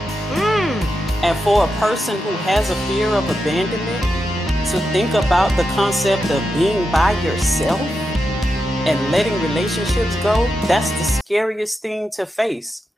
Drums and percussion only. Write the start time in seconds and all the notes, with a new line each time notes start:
0.09 closed hi-hat
0.36 snare, closed hi-hat
0.81 kick, closed hi-hat
1.09 kick, closed hi-hat
1.55 kick, closed hi-hat
1.72 snare
2.56 kick, crash
3.29 snare, crash
4.03 kick, crash
4.49 kick
4.76 snare, crash
5.22 kick, snare
5.50 kick, crash
6.23 snare, crash
6.96 kick, crash
7.42 kick
7.69 snare, crash
8.15 kick, snare
8.43 kick, crash
9.16 snare, crash
9.89 kick, crash
10.35 kick
10.62 snare, crash
10.86 snare
11.09 kick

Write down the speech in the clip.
Mm. And for a person who has a fear of abandonment, to think about the concept of being by yourself and letting relationships go, that's the scariest thing to face.